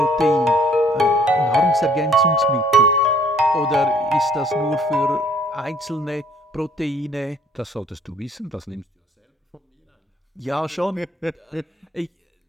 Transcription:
0, 0, Header, 1, 2, 480
1, 0, Start_track
1, 0, Key_signature, 5, "minor"
1, 0, Tempo, 528634
1, 907, Time_signature, 3, 2, 24, 8
1, 907, Tempo, 559180
1, 1867, Tempo, 604839
1, 2347, Tempo, 660066
1, 2827, Tempo, 730816
1, 3307, Tempo, 831025
1, 4267, Tempo, 851064
1, 7506, End_track
2, 0, Start_track
2, 0, Title_t, "Celesta"
2, 0, Program_c, 0, 8
2, 0, Control_c, 0, 64, 127
2, 0, Note_on_c, 0, 68, 59
2, 0, Note_on_c, 0, 70, 47
2, 0, Note_on_c, 0, 75, 42
2, 0, Note_on_c, 0, 82, 72
2, 0, Note_on_c, 0, 85, 93
2, 184, Note_off_c, 0, 82, 0
2, 187, Note_on_c, 0, 80, 76
2, 188, Note_off_c, 0, 70, 0
2, 188, Note_on_c, 0, 70, 50
2, 328, Note_off_c, 0, 75, 0
2, 424, Note_on_c, 0, 75, 38
2, 425, Note_off_c, 0, 80, 0
2, 427, Note_on_c, 0, 82, 77
2, 569, Note_off_c, 0, 70, 0
2, 662, Note_on_c, 0, 70, 49
2, 809, Note_off_c, 0, 75, 0
2, 871, Note_off_c, 0, 68, 0
2, 906, Note_off_c, 0, 70, 0
2, 907, Note_on_c, 0, 68, 68
2, 907, Note_on_c, 0, 80, 89
2, 908, Note_off_c, 0, 82, 0
2, 925, Control_c, 0, 64, 0
2, 927, Note_off_c, 0, 85, 0
2, 1043, Control_c, 0, 64, 127
2, 1140, Note_off_c, 0, 80, 0
2, 1141, Note_on_c, 0, 73, 43
2, 1143, Note_on_c, 0, 78, 75
2, 1375, Note_on_c, 0, 80, 93
2, 1377, Note_on_c, 0, 76, 48
2, 1379, Note_off_c, 0, 78, 0
2, 1523, Note_off_c, 0, 73, 0
2, 1621, Note_on_c, 0, 73, 55
2, 1767, Note_off_c, 0, 76, 0
2, 1866, Note_off_c, 0, 80, 0
2, 1873, Note_on_c, 0, 76, 54
2, 1874, Note_on_c, 0, 85, 86
2, 2008, Note_off_c, 0, 73, 0
2, 2108, Note_on_c, 0, 73, 52
2, 2251, Note_off_c, 0, 76, 0
2, 2316, Note_off_c, 0, 68, 0
2, 2347, Note_off_c, 0, 85, 0
2, 2349, Note_off_c, 0, 73, 0
2, 2353, Note_on_c, 0, 68, 66
2, 2356, Note_on_c, 0, 85, 111
2, 2364, Control_c, 0, 64, 0
2, 2517, Control_c, 0, 64, 127
2, 2585, Note_on_c, 0, 75, 46
2, 2830, Note_on_c, 0, 79, 49
2, 2831, Note_off_c, 0, 85, 0
2, 2831, Note_on_c, 0, 82, 84
2, 2968, Note_off_c, 0, 75, 0
2, 3062, Note_on_c, 0, 75, 47
2, 3063, Note_off_c, 0, 82, 0
2, 3063, Note_on_c, 0, 80, 74
2, 3208, Note_off_c, 0, 79, 0
2, 3308, Note_off_c, 0, 80, 0
2, 3308, Note_on_c, 0, 82, 71
2, 3309, Note_on_c, 0, 79, 43
2, 3444, Note_off_c, 0, 75, 0
2, 3531, Note_off_c, 0, 68, 0
2, 3538, Note_on_c, 0, 68, 51
2, 3539, Note_on_c, 0, 75, 44
2, 3654, Note_off_c, 0, 75, 0
2, 3661, Note_on_c, 0, 75, 46
2, 3685, Note_off_c, 0, 79, 0
2, 3779, Note_on_c, 0, 83, 56
2, 3782, Note_off_c, 0, 82, 0
2, 3798, Control_c, 0, 64, 0
2, 3970, Control_c, 0, 64, 127
2, 6162, Note_off_c, 0, 68, 0
2, 6281, Note_off_c, 0, 75, 0
2, 6397, Note_off_c, 0, 83, 0
2, 7506, End_track
0, 0, End_of_file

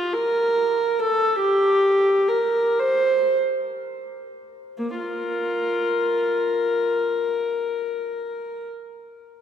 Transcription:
0, 0, Header, 1, 2, 480
1, 0, Start_track
1, 0, Tempo, 891530
1, 313, Tempo, 820793
1, 793, Time_signature, 6, 3, 24, 8
1, 793, Tempo, 894188
1, 1273, Tempo, 1060071
1, 1753, Tempo, 1418440
1, 2233, Tempo, 990099
1, 2713, Tempo, 1056338
1, 4370, End_track
2, 0, Start_track
2, 0, Title_t, "Viola"
2, 0, Program_c, 0, 41
2, 0, Note_on_c, 0, 65, 52
2, 69, Note_on_c, 0, 70, 61
2, 79, Note_off_c, 0, 65, 0
2, 549, Note_off_c, 0, 70, 0
2, 552, Note_on_c, 0, 69, 62
2, 788, Note_on_c, 0, 67, 65
2, 792, Note_off_c, 0, 69, 0
2, 1261, Note_off_c, 0, 67, 0
2, 1267, Note_on_c, 0, 70, 53
2, 1492, Note_off_c, 0, 70, 0
2, 1498, Note_on_c, 0, 72, 58
2, 1754, Note_off_c, 0, 72, 0
2, 2235, Note_on_c, 0, 58, 38
2, 2332, Note_off_c, 0, 58, 0
2, 2338, Note_on_c, 0, 65, 31
2, 2338, Note_on_c, 0, 70, 40
2, 3274, Note_off_c, 0, 65, 0
2, 4023, Note_off_c, 0, 70, 0
2, 4370, End_track
0, 0, End_of_file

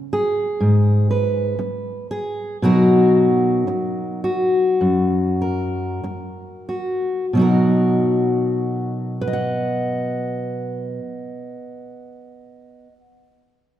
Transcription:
0, 0, Header, 1, 3, 480
1, 0, Start_track
1, 0, Key_signature, 5, "major"
1, 0, Tempo, 975610
1, 787, Tempo, 1027397
1, 1267, Time_signature, 4, 2, 24, 8
1, 1267, Tempo, 1058201
1, 1747, Tempo, 1121495
1, 2227, Tempo, 1226994
1, 2707, Tempo, 1282051
1, 3667, Tempo, 1250000
1, 5663, End_track
2, 0, Start_track
2, 0, Title_t, "Steel-string acoustic guitar"
2, 0, Program_c, 0, 25
2, 63, Note_on_c, 0, 68, 63
2, 297, Note_on_c, 0, 44, 61
2, 540, Note_off_c, 0, 68, 0
2, 544, Note_on_c, 0, 71, 54
2, 775, Note_off_c, 0, 44, 0
2, 1023, Note_off_c, 0, 71, 0
2, 1025, Note_on_c, 0, 68, 60
2, 1237, Note_off_c, 0, 68, 0
2, 1265, Note_on_c, 0, 47, 74
2, 1270, Note_on_c, 0, 54, 57
2, 1272, Note_on_c, 0, 63, 54
2, 1274, Note_on_c, 0, 66, 58
2, 1277, Note_on_c, 0, 70, 66
2, 1739, Note_off_c, 0, 47, 0
2, 1979, Note_off_c, 0, 66, 0
2, 1984, Note_on_c, 0, 66, 54
2, 2227, Note_on_c, 0, 42, 59
2, 2461, Note_off_c, 0, 70, 0
2, 2465, Note_on_c, 0, 70, 48
2, 2703, Note_off_c, 0, 42, 0
2, 2947, Note_off_c, 0, 66, 0
2, 2951, Note_on_c, 0, 66, 47
2, 3164, Note_off_c, 0, 63, 0
2, 3164, Note_off_c, 0, 66, 0
2, 3164, Note_off_c, 0, 70, 0
2, 3193, Note_on_c, 0, 47, 57
2, 3195, Note_off_c, 0, 54, 0
2, 3200, Note_on_c, 0, 54, 53
2, 3208, Note_on_c, 0, 63, 56
2, 3216, Note_on_c, 0, 66, 50
2, 3223, Note_on_c, 0, 70, 53
2, 3902, Note_off_c, 0, 63, 0
2, 3904, Note_on_c, 0, 71, 67
2, 3915, Note_off_c, 0, 70, 0
2, 3926, Note_off_c, 0, 66, 0
2, 3927, Note_on_c, 0, 75, 68
2, 3949, Note_on_c, 0, 78, 67
2, 4585, Note_off_c, 0, 47, 0
2, 4592, Note_off_c, 0, 54, 0
2, 5308, Note_off_c, 0, 71, 0
2, 5331, Note_off_c, 0, 75, 0
2, 5353, Note_off_c, 0, 78, 0
2, 5663, End_track
3, 0, Start_track
3, 0, Title_t, "Muted steel-string acoustic guitar strokes"
3, 781, Note_on_c, 9, 29, 68
3, 828, Note_off_c, 9, 29, 0
3, 1741, Note_on_c, 9, 29, 60
3, 1784, Note_off_c, 9, 29, 0
3, 2708, Note_on_c, 9, 29, 59
3, 2745, Note_off_c, 9, 29, 0
3, 5663, End_track
0, 0, End_of_file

